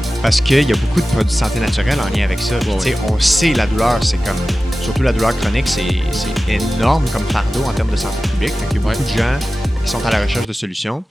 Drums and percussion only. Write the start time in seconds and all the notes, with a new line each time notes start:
0.03 open hi-hat, tambourine
0.15 closed hi-hat, tambourine
0.27 kick, closed hi-hat, tambourine
0.39 cross-stick
0.50 open hi-hat, tambourine
0.62 closed hi-hat, tambourine
0.74 kick, snare, closed hi-hat, tambourine
0.86 closed hi-hat
0.97 cross-stick, open hi-hat, tambourine
1.09 closed hi-hat, tambourine
1.21 kick, closed hi-hat, tambourine
1.32 closed hi-hat
1.44 open hi-hat, tambourine
1.56 closed hi-hat, tambourine
1.67 kick, snare, closed hi-hat, tambourine
1.91 snare, open hi-hat, tambourine
2.03 closed hi-hat, tambourine
2.14 kick, closed hi-hat, tambourine
2.26 cross-stick
2.38 open hi-hat, tambourine
2.50 cross-stick, closed hi-hat, tambourine
2.61 kick, snare, closed hi-hat, tambourine
2.73 closed hi-hat
2.85 open hi-hat, tambourine
2.96 closed hi-hat, tambourine
3.08 kick, closed hi-hat, tambourine
3.20 closed hi-hat
3.32 open hi-hat, tambourine
3.43 closed hi-hat, tambourine
3.55 kick, snare, closed hi-hat, tambourine
3.67 cross-stick
3.78 open hi-hat, tambourine
3.90 closed hi-hat, tambourine
4.02 kick, closed hi-hat, tambourine
4.14 cross-stick
4.25 open hi-hat, tambourine
4.37 closed hi-hat, tambourine
4.49 kick, snare, closed hi-hat, tambourine
4.61 closed hi-hat
4.72 cross-stick, open hi-hat, tambourine
4.84 closed hi-hat, tambourine
4.96 kick, closed hi-hat, tambourine
5.07 closed hi-hat
5.19 open hi-hat, tambourine
5.31 closed hi-hat, tambourine
5.42 kick, snare, closed hi-hat, tambourine
5.66 snare, open hi-hat, tambourine
5.78 closed hi-hat, tambourine
5.89 kick, closed hi-hat, tambourine
6.01 cross-stick
6.13 open hi-hat, tambourine
6.25 cross-stick, closed hi-hat, tambourine
6.36 kick, snare, closed hi-hat, tambourine
6.48 closed hi-hat
6.60 open hi-hat, tambourine
6.71 closed hi-hat, tambourine
6.83 kick, closed hi-hat, ride, tambourine
6.95 closed hi-hat
7.07 open hi-hat, ride, tambourine
7.18 closed hi-hat, tambourine
7.30 kick, snare, closed hi-hat, ride, tambourine
7.42 cross-stick
7.53 open hi-hat, ride, tambourine
7.65 closed hi-hat, tambourine
7.77 kick, closed hi-hat, ride, tambourine
7.89 cross-stick
8.00 open hi-hat, ride, tambourine
8.12 closed hi-hat, tambourine
8.24 kick, snare, closed hi-hat, ride, tambourine
8.36 closed hi-hat
8.47 cross-stick, open hi-hat, ride, tambourine
8.59 closed hi-hat, tambourine
8.71 kick, closed hi-hat, ride, tambourine
8.82 closed hi-hat
8.94 open hi-hat, ride, tambourine
9.06 closed hi-hat, tambourine
9.17 kick, snare, closed hi-hat, ride, tambourine
9.41 snare, open hi-hat, ride, tambourine
9.53 closed hi-hat, tambourine
9.64 kick, closed hi-hat, ride, tambourine
9.76 cross-stick
9.88 open hi-hat, ride, tambourine
10.00 cross-stick, closed hi-hat, tambourine
10.11 kick, snare, closed hi-hat, ride, tambourine
10.23 closed hi-hat
10.35 open hi-hat, ride, tambourine